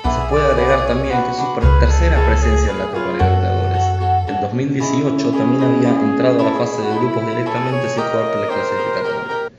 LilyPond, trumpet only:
\new Staff \with { instrumentName = "Trumpet" } { \time 3/4 \key fis \minor \tempo 4 = 114 e''8 d''8 d''8 cis''8 b'8 r8 | b'8 a'8 a'8 gis'8 gis'8 eis'8 | fis'2 r4 | \key a \lydian e'4 gis'4 gis'4 |
a'16 gis'8 fis'16 e'4 a'8 cis''8 | dis''4 bis'4 ais'4 | }